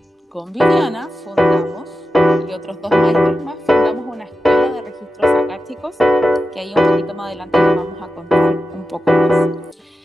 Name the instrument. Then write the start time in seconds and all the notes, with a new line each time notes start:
grand piano
0.60 E3 D4 F#4 G4 B4
1.37 E3 D4 F#4 G4 B4
1.60 G4 B4
2.15 E3 D4 F#4 G4 B4
2.91 E3 D4 F#4 G4 B4
3.15 E3 D4 F#4 G4 B4
3.69 D4 F#4 A4 B4
4.45 D4 F#4 A4 B4
4.68 A4 B4
5.22 D4 F#4 A4 B4
6.00 D4 F#4 A4 B4
6.22 D4 F#4 A4 B4
6.76 E3 D4 F#4 G4 B4
7.54 E3 D4 F#4 G4 B4
7.76 G4 B4
8.31 E3 D4 F#4 G4 B4
9.07 E3 D4 F#4 G4 B4
9.29 E3 D4 F#4 G4 B4